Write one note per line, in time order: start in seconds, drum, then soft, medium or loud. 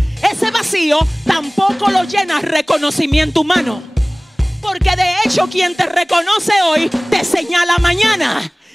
0.17 open hi-hat medium
0.42 snare soft
0.58 open hi-hat medium
1.01 kick loud
1.01 open hi-hat medium
1.26 snare soft
1.43 open hi-hat medium
1.69 snare soft
1.85 snare loud
1.85 open hi-hat medium
2.28 open hi-hat medium
2.70 open hi-hat medium
2.95 closed hi-hat soft
3.12 kick medium
3.12 open hi-hat medium
3.54 snare loud
3.54 open hi-hat medium
3.97 kick medium
3.97 open hi-hat medium
4.39 kick loud
4.39 open hi-hat medium
4.63 closed hi-hat soft
4.81 kick medium
4.81 open hi-hat medium
5.24 snare loud
5.24 open hi-hat medium
5.66 open hi-hat medium
6.09 open hi-hat medium
6.50 open hi-hat medium
6.76 snare soft
6.92 snare loud
6.92 open hi-hat medium
7.35 open hi-hat medium
7.78 kick medium
7.78 open hi-hat loud
8.03 snare soft
8.20 open hi-hat medium